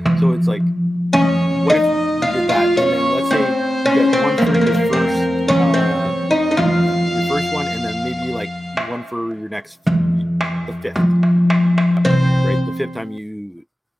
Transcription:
0.06 1.11 F3 medium
0.06 darbuka dum medium
0.60 darbuka ka soft
1.13 3.29 F2 medium
1.13 1.69 C#4 medium
1.13 1.23 C#5 medium
1.13 darbuka dum medium
1.22 1.31 D#5 medium
1.29 1.69 C#5 medium
1.68 2.20 D#4 medium
1.68 2.24 D#5 medium
2.22 2.48 F4 medium
2.22 2.49 F5 medium
2.22 darbuka ka soft
2.49 2.77 F4 medium
2.49 2.78 F5 medium
2.76 3.34 C#4 medium
2.76 3.25 C#5 medium
3.25 3.33 C#5 medium
3.31 3.88 C4 medium
3.31 4.42 C5 medium
3.31 darbuka tek medium
3.86 4.13 C#4 medium
3.86 darbuka ka soft
4.13 4.42 C4 medium
4.38 5.47 F2 medium
4.38 4.45 A#3 medium
4.38 5.53 A#4 medium
4.42 darbuka dum medium
4.46 4.53 A#3 medium
4.54 4.60 A#3 medium
4.61 4.65 A#3 medium
4.67 4.73 A#3 medium
4.74 4.85 A#3 medium
4.93 5.51 C4 medium
4.93 darbuka tek medium
5.48 6.01 F2 medium
5.48 5.78 C#4 medium
5.48 6.33 C#5 medium
5.48 darbuka dum medium
5.74 6.32 C4 medium
6.05 6.56 F2 medium
6.05 darbuka ka soft
6.31 6.50 D#4 medium
6.31 6.59 D#5 medium
6.51 6.57 D#4 medium
6.57 8.74 F2 medium
6.57 8.73 F4 medium
6.57 8.74 F5 medium
6.57 darbuka dum medium
6.87 darbuka ka soft
7.69 darbuka ka soft
8.22 darbuka ka soft
8.77 darbuka tek medium
9.31 darbuka ka soft
9.59 darbuka ka soft
9.87 10.92 F2 medium
9.87 darbuka dum medium
10.41 darbuka tek medium
10.96 12.01 F3 medium
10.96 darbuka tek medium
11.23 darbuka ka medium
11.50 darbuka tek medium
11.78 darbuka ka medium
12.05 12.56 C2 medium
12.05 12.56 C4 medium
12.05 12.56 C5 medium
12.05 darbuka dum medium

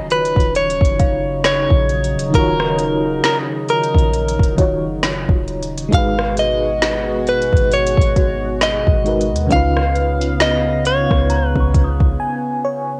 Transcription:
0.00 0.34 D#1 loud
0.00 5.88 C#3 medium
0.00 2.28 D#3 medium
0.00 5.88 F#3 medium
0.00 2.29 D#4 medium
0.00 5.88 D#4 loud
0.00 2.31 F4 medium
0.00 2.32 F#4 medium
0.00 2.33 C#5 medium
0.00 2.37 D#5 medium
0.00 2.64 G#5 medium
0.00 2.87 A#5 medium
0.10 0.56 B4 medium
0.10 closed hi-hat soft
0.25 closed hi-hat soft
0.36 0.79 D#1 loud
0.36 kick medium
0.36 closed hi-hat medium
0.55 1.44 C#5 loud
0.55 closed hi-hat medium
0.70 closed hi-hat medium
0.81 1.67 F#1 loud
0.81 kick medium
0.81 closed hi-hat medium
0.99 4.16 F5 medium
0.99 kick medium
0.99 closed hi-hat medium
1.44 2.35 C#5 medium
1.44 snare loud
1.44 closed hi-hat medium
1.70 2.17 A#1 loud
1.70 kick medium
1.89 closed hi-hat soft
2.04 closed hi-hat medium
2.15 2.33 C#1 loud
2.15 closed hi-hat medium
2.30 4.52 D#3 medium
2.30 4.53 D#4 medium
2.30 kick loud
2.30 closed hi-hat medium
2.34 3.20 D#1 loud
2.34 4.54 F4 medium
2.34 4.56 F#4 medium
2.34 3.24 A#4 loud
2.39 4.57 C#5 medium
2.60 cross-stick loud
2.79 closed hi-hat medium
3.24 3.37 A#4 medium
3.24 snare loud
3.24 closed hi-hat medium
3.68 4.55 A#4 medium
3.68 closed hi-hat soft
3.83 closed hi-hat medium
3.94 4.37 A#1 loud
3.94 kick medium
3.94 closed hi-hat medium
4.13 closed hi-hat medium
4.28 closed hi-hat medium
4.39 4.85 D#1 loud
4.39 kick medium
4.39 closed hi-hat medium
4.57 5.92 D#3 medium
4.57 5.90 D#4 soft
4.57 5.93 F4 soft
4.57 5.92 F#4 soft
4.57 6.33 C#5 medium
4.57 kick medium
4.57 closed hi-hat medium
4.61 5.94 C#5 medium
4.84 5.26 F#1 loud
5.03 snare loud
5.03 closed hi-hat medium
5.29 5.90 D#1 loud
5.29 kick medium
5.48 closed hi-hat soft
5.62 closed hi-hat medium
5.78 closed hi-hat medium
5.89 7.49 G#1 loud
5.89 9.47 B2 medium
5.89 9.00 G#3 medium
5.89 9.47 G#3 medium
5.89 9.01 D#4 medium
5.89 9.47 F#4 medium
5.89 kick loud
5.89 closed hi-hat medium
5.93 9.02 F#4 medium
5.93 9.03 G#4 medium
5.93 6.35 F5 loud
5.98 9.04 B4 medium
6.19 cross-stick loud
6.37 7.30 D#5 loud
6.37 closed hi-hat medium
6.82 snare loud
6.82 closed hi-hat medium
7.27 7.74 B4 medium
7.27 closed hi-hat soft
7.42 closed hi-hat soft
7.53 7.96 G#1 loud
7.53 kick medium
7.53 closed hi-hat medium
7.72 8.63 C#5 medium
7.72 closed hi-hat medium
7.87 closed hi-hat medium
7.97 8.83 G#1 loud
7.97 kick medium
8.01 closed hi-hat medium
8.16 9.91 F#4 medium
8.16 kick medium
8.16 closed hi-hat medium
8.61 9.47 D#5 medium
8.61 snare loud
8.61 closed hi-hat medium
8.87 9.33 G#1 loud
8.87 kick medium
9.04 9.50 G#3 medium
9.04 9.50 D#4 soft
9.04 9.51 F#4 soft
9.04 9.51 A#4 soft
9.04 closed hi-hat soft
9.09 9.52 B4 medium
9.21 closed hi-hat medium
9.32 9.50 D#2 loud
9.32 closed hi-hat medium
9.47 12.99 C#3 medium
9.47 12.99 B3 medium
9.47 12.99 C#4 medium
9.47 12.99 F5 medium
9.47 kick loud
9.51 11.07 C#2 loud
9.51 12.99 D#4 medium
9.51 12.99 F4 medium
9.51 10.41 F5 loud
9.51 closed hi-hat medium
9.56 12.99 B4 medium
9.77 cross-stick medium
9.95 closed hi-hat soft
10.21 closed hi-hat medium
10.40 10.86 D#5 medium
10.40 snare loud
10.40 closed hi-hat medium
10.85 11.48 C#5 medium
10.85 closed hi-hat medium
11.11 11.54 C#2 loud
11.11 kick medium
11.11 cross-stick medium
11.30 12.99 A#5 medium
11.30 closed hi-hat medium
11.48 11.71 B4 medium
11.56 12.17 C#2 medium
11.56 kick loud
11.60 12.99 C#6 medium
11.74 kick medium
11.74 closed hi-hat medium
11.84 12.99 D#6 medium
12.00 kick loud
12.20 12.61 G#5 medium
12.65 12.99 C#5 medium

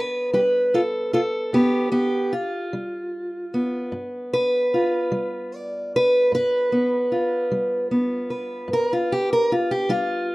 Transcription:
0.00 1.54 B3 soft
0.00 0.33 B4 loud
0.33 1.05 G3 medium
0.33 0.39 G4 medium
0.33 0.73 B4 medium
0.74 0.80 F4 medium
0.74 1.13 A4 medium
1.13 1.19 F4 medium
1.13 1.53 A4 medium
1.53 2.25 G2 medium
1.53 1.90 B3 medium
1.53 1.91 G4 medium
1.92 2.32 B3 medium
1.92 2.32 G4 medium
2.33 3.92 F4 medium
2.73 3.45 G3 medium
3.54 6.72 B3 medium
3.92 4.64 G2 medium
4.33 5.56 B4 loud
4.74 7.11 F4 soft
5.12 5.84 G3 medium
5.56 5.94 D5 medium
5.96 6.33 B4 loud
6.32 7.04 G2 medium
6.32 7.93 B4 loud
6.72 7.91 B3 soft
7.12 8.71 F4 soft
7.52 8.23 G3 medium
7.91 10.35 B3 medium
8.30 8.73 B4 soft
8.68 9.41 G2 medium
8.73 8.92 A#4 loud
8.93 9.12 F4 medium
9.12 9.31 G4 medium
9.33 9.52 A#4 loud
9.52 9.71 F4 medium
9.71 9.91 G4 loud
9.89 10.35 G3 medium
9.89 10.35 F4 loud

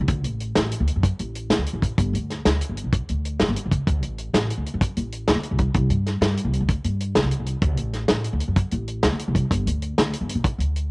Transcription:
0.01 0.08 C2 medium
0.08 0.25 D2 loud
0.08 kick medium
0.08 closed hi-hat medium
0.24 0.54 A1 medium
0.24 closed hi-hat medium
0.40 closed hi-hat soft
0.55 0.71 A1 medium
0.55 snare medium
0.55 closed hi-hat medium
0.71 closed hi-hat medium
0.80 0.95 D2 medium
0.87 closed hi-hat medium
0.96 1.10 F#2 medium
1.03 kick medium
1.03 closed hi-hat medium
1.19 1.48 A1 medium
1.19 closed hi-hat soft
1.35 closed hi-hat soft
1.50 1.58 D2 medium
1.50 snare medium
1.50 closed hi-hat medium
1.58 1.66 D2 medium
1.66 closed hi-hat medium
1.73 1.88 A1 medium
1.82 kick medium
1.82 closed hi-hat soft
1.98 2.15 G1 medium
1.98 kick medium
1.98 closed hi-hat medium
2.13 2.42 D2 medium
2.13 closed hi-hat soft
2.30 snare soft
2.30 closed hi-hat soft
2.45 2.60 D2 medium
2.45 snare medium
2.45 closed hi-hat medium
2.61 closed hi-hat medium
2.69 2.84 G1 medium
2.77 closed hi-hat soft
2.84 2.99 B1 medium
2.93 kick medium
2.93 closed hi-hat medium
3.09 3.38 D2 medium
3.09 closed hi-hat soft
3.25 closed hi-hat soft
3.40 3.47 G1 medium
3.40 snare medium
3.40 closed hi-hat medium
3.48 3.55 G1 medium
3.56 closed hi-hat medium
3.66 3.79 C#2 medium
3.72 kick medium
3.72 closed hi-hat soft
3.87 4.03 D2 medium
3.87 kick medium
3.87 closed hi-hat medium
4.03 4.31 A1 medium
4.03 closed hi-hat medium
4.18 closed hi-hat soft
4.34 4.48 A1 medium
4.34 snare medium
4.34 closed hi-hat medium
4.50 closed hi-hat medium
4.57 4.72 D2 medium
4.66 closed hi-hat soft
4.74 4.88 F#2 medium
4.81 kick medium
4.81 closed hi-hat medium
4.97 5.26 A1 medium
4.97 closed hi-hat soft
5.12 closed hi-hat soft
5.28 5.35 D2 medium
5.28 snare medium
5.28 closed hi-hat medium
5.35 5.43 D2 medium
5.43 closed hi-hat soft
5.51 5.66 C2 medium
5.59 kick medium
5.59 closed hi-hat soft
5.74 5.91 C2 loud
5.74 kick medium
5.74 closed hi-hat medium
5.90 6.19 G2 medium
5.90 closed hi-hat medium
6.07 snare soft
6.07 closed hi-hat soft
6.21 6.36 G2 medium
6.21 snare medium
6.21 closed hi-hat medium
6.37 closed hi-hat medium
6.44 6.59 C2 medium
6.53 closed hi-hat soft
6.61 6.75 D2 medium
6.69 kick medium
6.69 closed hi-hat medium
6.84 7.13 G2 medium
6.84 closed hi-hat soft
7.00 closed hi-hat soft
7.15 7.23 C2 medium
7.15 snare medium
7.15 closed hi-hat medium
7.24 7.31 C2 medium
7.31 closed hi-hat medium
7.40 7.54 C2 medium
7.46 closed hi-hat soft
7.62 7.77 D2 loud
7.62 kick medium
7.62 closed hi-hat medium
7.77 8.06 A1 medium
7.77 closed hi-hat medium
7.93 snare soft
7.93 closed hi-hat soft
8.08 8.24 A1 medium
8.08 snare medium
8.08 closed hi-hat medium
8.24 closed hi-hat soft
8.33 8.47 D2 medium
8.40 closed hi-hat soft
8.48 8.63 F#2 medium
8.56 kick medium
8.56 closed hi-hat medium
8.71 9.01 A1 medium
8.71 closed hi-hat soft
8.88 closed hi-hat soft
9.03 9.11 D2 medium
9.03 snare medium
9.03 closed hi-hat medium
9.12 9.19 D2 medium
9.19 closed hi-hat medium
9.28 9.42 C2 medium
9.35 kick medium
9.35 closed hi-hat soft
9.51 9.68 G1 medium
9.51 kick medium
9.51 closed hi-hat medium
9.67 9.95 D2 medium
9.67 closed hi-hat medium
9.82 closed hi-hat soft
9.98 10.12 D2 medium
9.98 snare medium
9.98 closed hi-hat medium
10.13 closed hi-hat medium
10.21 10.34 G1 medium
10.29 closed hi-hat medium
10.35 10.50 B1 medium
10.44 kick medium
10.44 closed hi-hat medium
10.58 10.88 D2 medium
10.58 closed hi-hat soft
10.76 closed hi-hat soft

